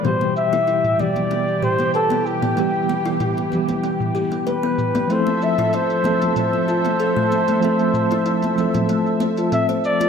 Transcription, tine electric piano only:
X:1
M:4/4
L:1/8
Q:"Swing 16ths" 1/4=95
K:Am
V:1 name="Tine electric piano"
[B,,E,G,G]3 [B,,E,G,G]4- [B,,E,G,G] | [E,G,B,G]3 [E,G,B,G]4- [E,G,B,G] | [F,A,CEA]3 [F,A,CAe]4- [F,A,CAe] | [F,A,CAe]3 [F,A,CAe]4- [F,A,CAe] |]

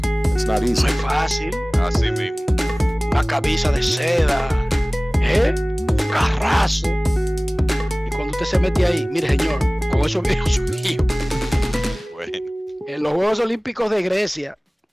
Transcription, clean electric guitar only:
X:1
M:4/4
L:1/16
Q:1/4=141
K:G#phr
V:1 name="Clean electric guitar"
G3 F4- F G2 A2 G2 B2 | G3 F4- F G2 A2 G2 z2 | G3 F4- F G2 A2 G2 B2 | G3 F4- F G2 A2 G2 z2 |
G3 F4- F G2 A2 G2 B2 | G3 F4- F G2 A2 G2 z2 | G3 F4- F G2 A2 G2 B2 | G3 F4- F G2 A2 G2 z2 |]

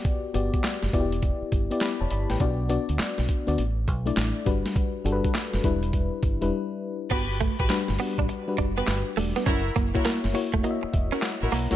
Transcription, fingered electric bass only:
X:1
M:4/4
L:1/16
Q:"Swing 16ths" 1/4=102
K:Glyd
V:1 name="Fingered electric bass" clef=bass
z2 G,,, z2 F,,, E,,,3 z G,,, z2 E,,, G,,, A,,, | B,,,3 D,, z B,,, z D,, A,,,2 B,,,2 A,,, z G,,, z | z2 G,,, z2 F,,, E,,,4 G,,, E,,, z4 | G,,,3 A,,, z G,,, z A,,, z2 F,,,2 G,,, z E,,, z |
F,,,2 F,,, z2 F,,, z E,,, z2 E,,, z2 A,,, B,,, C,, |]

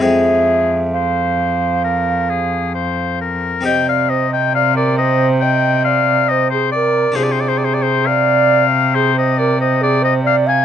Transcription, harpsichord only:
X:1
M:4/4
L:1/8
Q:1/4=68
K:Fm
V:1 name="Harpsichord"
[F,,A,CA]8 | [K:Cm] [C,CEG]8 | [C,DFA]8 |]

